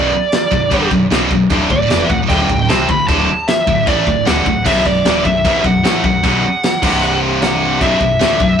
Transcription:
Already playing: B1 F#2 B2 D5
0.32 snare, china
0.51 B1 F#2, kick
0.71 G1 G2 D3 G3, kick, china
0.91 B1 F#2, kick
1.11 B1 F#2 B2, snare, china
1.31 B1 F#2, kick
1.50 D1 D2 A2 D3, kick, china
1.70 D1 D2 A2 D5, kick
1.90 E1 E2 B2 E3, snare, china
2.04 E5
2.10 D1 D2 A2 F#5, kick
2.29 D1 D2 A2 D3 G5, kick, china
2.49 D1 D2 A2, kick
2.69 C2 C3 G3 C4 A5, snare, china
2.89 D1 D2 A2 B5, kick
3.08 D1 D2 A2 D3 A5, kick, china
3.48 E5, snare, china
3.67 D1 D2 A2, kick
3.86 A1 A2 E3 A3 D5, kick, china
4.07 D1 D2 A2, kick
4.26 D1 D2 A2 D3 F#5, snare, china
4.46 D1 D2 A2, kick
4.66 B1 F#2 B2 E5, kick, crash, china
4.85 B1 F#2 D5, kick
5.05 D1 D2 A2 D3, snare, china
5.25 B1 F#2 E5, kick
5.45 B1 F#2 B2, kick, china
5.64 B1 F#2 F#5, kick
5.83 A1 A2 E3 A3, snare, china
6.03 B1 F#2 F#5, kick
6.23 B1 F#2 B2, kick, china
6.63 snare, china
6.82 C1 C2 G2 C3, kick, crash
7.03 china
7.42 F#5, snare, china
7.79 B1 F#2 B2 E5, kick, china
8.00 B1 F#2, kick
8.20 D1 D2 A2 D3, snare, china
8.40 B1 F#2, kick

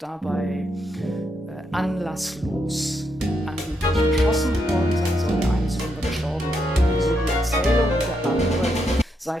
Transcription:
0.21 F#2 F#3
0.27 G#3 F4
0.32 A#4
0.96 A2 E3
1.01 G3 C#4
1.07 B4
1.72 D2 D3 F#3 E4
1.76 C#5
2.43 C#2 C#3
2.48 F3 D#4
2.54 B4
3.20 F#1 D#3 G#3 A#3 F#4, ride
3.58 hi-hat pedal, ride
3.70 G#1
3.81 F1 D#3 A#3 C#4 G#4, ride
3.93 C#2 D#3 G#3 A#3 C#4 D#4 A#4
4.17 G#3 C#4 D#4 A#4, kick, ride
4.32 hi-hat pedal
4.54 C3 G#3 B3 D#4 F4, ride
4.68 F2 D#3 G#3 B3 F4, ride
4.91 ride
5.05 hi-hat pedal, ride
5.28 A1 D3 F#3 G#3 A#3, ride
5.42 A#1, ride
5.79 cross-stick, hi-hat pedal, ride
6.02 E2, snare, ride
6.14 D#2, ride
6.40 C#3 F3 A#3 F#4, ride
6.53 F3 A#3 C#4 G#4, hi-hat pedal, ride
6.76 C#2 D#3 F#3 C#4 F4 A#4, kick, ride
6.89 A#1
7.15 A#3 F4 F#4 C#5
7.27 C#4 F#4 A#4 F5, cross-stick, hi-hat pedal, ride
7.52 C#4 F#4 A#4 D#5
7.63 A#1 D3 A#3 C4 F4 G#4 D5, ride
7.89 G#3 D4 F4 C5
8.00 G#3 D4 F4 A#4, hi-hat pedal, ride
8.23 D3 A#3 C4 G#4, ride
8.37 F1, snare
8.50 snare
8.62 snare
8.74 snare, hi-hat pedal
8.86 C2, snare
8.98 E2, snare

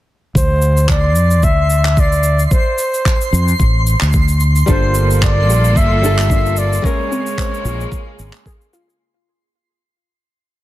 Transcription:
0.35 D2 C5 C6, kick, shaker
0.62 shaker
0.77 shaker
0.89 D5, kick, clap, shaker
1.16 F2, shaker
1.31 shaker
1.43 D2 E5, kick, shaker
1.70 shaker
1.85 clap, shaker
1.97 D5, kick, shaker
2.12 shaker
2.23 shaker
2.39 shaker
2.45 D5
2.51 C5, kick, shaker
2.78 shaker
2.94 shaker
3.05 kick, clap, shaker
3.21 shaker
3.32 F2, shaker
3.48 shaker
3.59 A1, kick, shaker
3.87 shaker
4.01 D2, clap, shaker
4.13 kick, shaker
4.28 shaker
4.40 shaker
4.56 shaker
4.66 G1 G3 A#3 D4 F4 A4 C5, kick, shaker
4.95 shaker
5.10 shaker
5.22 D5, kick, clap, shaker
5.49 A#1 G4, shaker
5.64 shaker
5.76 G1 E5, kick, shaker
6.02 G3 A#3 D4 F4 A4, shaker
6.19 clap, shaker
6.30 D4, kick, shaker
6.46 shaker
6.57 D5, shaker
6.73 shaker
6.82 C#3 G#3 A#3 C#4 A#4 C#5, kick, shaker
7.11 C4, shaker
7.26 shaker
7.38 C5, kick, clap, shaker
7.54 shaker
7.65 A#1 F4, shaker
7.81 shaker
7.92 kick, shaker
8.19 G#1, shaker
8.33 clap, shaker
8.46 G#4, kick, shaker
8.61 shaker
8.73 F4, shaker
8.90 shaker

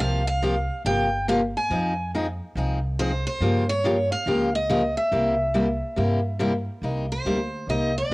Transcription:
0.00 C2 C3 F3 A#3 F4 G4 F5
0.27 F5
0.42 C3 F3 A#3 F4 G4
0.84 G1 C3 F3 A#3 F4 G4 G5
1.28 C3 F3 A#3 F4 G4 F5
1.57 G#5
1.70 F2 F3 C4 D#4 G#4
2.14 F3 C4 D#4 G#4
2.55 C2 F3 C4 D#4 G#4
2.99 F3 C4 D#4 G#4 C5
3.27 C5
3.41 G2 C#3 F3 A#3 F4 G4
3.69 C#5
3.84 C#3 F3 A#3 F4 G4
4.12 F5
4.26 C#2 C#3 F3 A#3 F4 G4
4.55 D#5
4.70 C#3 F3 A#3 F4 G4
4.97 E5
5.12 C2 C3 G3 A#3 E4 G4
5.54 C3 G3 A#3 E4 G4
5.96 G2 C3 G3 A#3 E4 G4
6.39 C3 G3 A#3 E4 G4
6.82 C2 C3 G3 A#3 D#4 G4
7.12 C5
7.25 D2 C3 G3 A#3 D#4 G4
7.67 C2 C3 G3 A#3 D#4 G4 D#5
7.98 D5
8.10 A#1

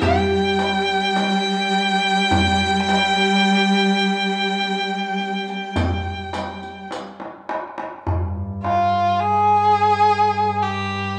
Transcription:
0.01 G3 G4 G5, riq, darbuka dum
0.59 riq, darbuka tek
0.88 riq, darbuka ka
1.16 riq, darbuka tek
2.31 riq, darbuka dum
2.89 riq, darbuka tek
3.46 riq, darbuka ka
4.03 darbuka ka
4.61 riq, darbuka ka
5.18 riq, darbuka ka
5.48 riq
5.76 riq, darbuka dum
6.33 riq, darbuka tek
6.62 riq, darbuka ka
6.91 riq, darbuka tek
7.20 darbuka ka
7.49 darbuka tek
7.78 darbuka ka
8.05 G2, darbuka dum
8.63 F4, darbuka tek
9.20 G#4
9.79 darbuka ka
10.37 darbuka ka
10.62 G4
10.94 darbuka ka

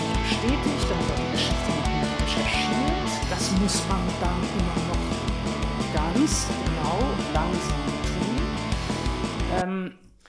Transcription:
Already playing: A1 A2 E3 A3 A4 A5
0.14 A1 A2 E3 A3, kick, ride
0.32 E1 E2 B2 E3, snare
0.48 E1 E2 B2 E3, kick, ride
0.66 E1, snare
0.82 E1 E2 B2 E3 B3 B4, kick, ride
1.00 E1 E2 B2 E3 B3 B4, snare
1.09 kick
1.17 E1 E2 B2 E3, kick, ride
1.33 E1 D4 D5, snare
1.50 E1 E2 B2 E3 E4 E5, kick, ride
1.68 E1 E2 B2 E3, snare
1.84 D2 D3 A3 D4 F#4 F#5, kick, ride
2.02 D4 D5, snare
2.19 D2 D3 A3 D4, kick, ride
2.36 A2 D3 A3 D4 E4 E5, snare
2.45 kick
2.53 D2 D3 A3 D4 F#4 F#5, kick, ride
2.71 D2, snare
2.88 D2 D3 A3 D4, kick, ride
3.04 A2 D3 A3 D4, snare
3.22 E1 E2 B2 E3, kick, crash
3.39 E1 E2 B2 E3, snare
3.57 B1 E2 B2 E3, kick, open hi-hat
3.73 A1 E2 B2 E3, snare
3.91 A1 E2 B2 E3, kick, open hi-hat
4.07 E1 E2 B2 E3, snare
4.24 E1 E2 B2 E3, kick, open hi-hat
4.41 D2 E2 B2 E3, snare
4.59 E1 E2 B2 E3, kick, open hi-hat
4.76 E1 E2 B2 E3, snare
4.94 E2 B2 E3, kick, open hi-hat
5.11 E1 E2 B2 E3, snare
5.28 E1 E2 B2 E3, kick, open hi-hat
5.45 D2 E2 B2 E3, snare
5.62 D2 E2 B2 E3, kick, open hi-hat
5.79 C2 C3 G3 C4, snare
5.97 C2 C3 G3 C4, kick, open hi-hat
6.15 C2 C3 G3 C4, snare
6.32 G1 C3 G3 C4, kick, open hi-hat
6.50 E2 C3 G3 C4, snare
6.66 E2 C3 G3 C4, kick, open hi-hat
6.83 C2 C3 G3 C4, snare
7.01 C2 C3 G3 C4, kick, open hi-hat
7.18 D2 D3 A3 D4, snare
7.35 D2 D3 A3 D4, kick, open hi-hat
7.53 D2 D3 A3 D4, snare
7.69 D3 A3 D4, kick, open hi-hat
7.87 D2 D3 A3 D4, snare
8.03 D2 D3 A3 D4, kick, open hi-hat
8.21 C3 D3 A3 D4, snare
8.38 D2 D3 A3 D4, kick, open hi-hat
8.55 A1 D3 A3 D4, snare
8.72 E1 E2 B2 E3, kick, open hi-hat, crash
8.89 E1 E2 B2 E3, snare
9.06 B1 E2 B2 E3, kick, open hi-hat
9.24 A1 E2 B2 E3, snare
9.40 A1 E2 B2 E3, kick, open hi-hat
9.57 E1 E2 B2 E3, snare

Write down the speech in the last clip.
nicht bestätigt, damit war die Geschichte noch nicht recherchiert. Das muss man dann immer noch ganz genau und langsam tun. Ähm,